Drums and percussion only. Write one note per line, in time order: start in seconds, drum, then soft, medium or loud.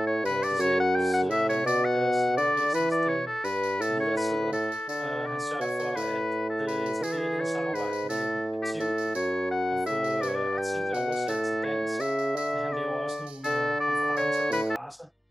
0.25 tambourine medium
0.43 tambourine medium
0.60 tambourine medium
1.31 tambourine soft
1.50 tambourine soft
1.68 tambourine medium
2.38 tambourine medium
2.57 tambourine medium
2.74 tambourine medium
3.45 tambourine medium
3.63 tambourine medium
3.82 tambourine medium
4.53 tambourine medium
4.72 tambourine soft
4.89 tambourine medium
5.61 tambourine soft
5.80 tambourine soft
5.97 tambourine medium
6.68 tambourine medium
6.86 tambourine soft
7.04 tambourine medium
7.75 tambourine medium
7.93 tambourine soft
8.10 tambourine medium
8.80 tambourine medium
8.98 tambourine soft
9.15 tambourine medium
9.87 tambourine medium
10.04 tambourine soft
10.23 tambourine medium
10.94 tambourine soft
11.12 tambourine medium
11.28 tambourine medium
12.00 tambourine soft
12.19 tambourine soft
12.37 tambourine medium
13.09 tambourine soft
13.27 tambourine soft
13.44 tambourine medium
14.17 tambourine medium
14.34 tambourine medium
14.52 tambourine medium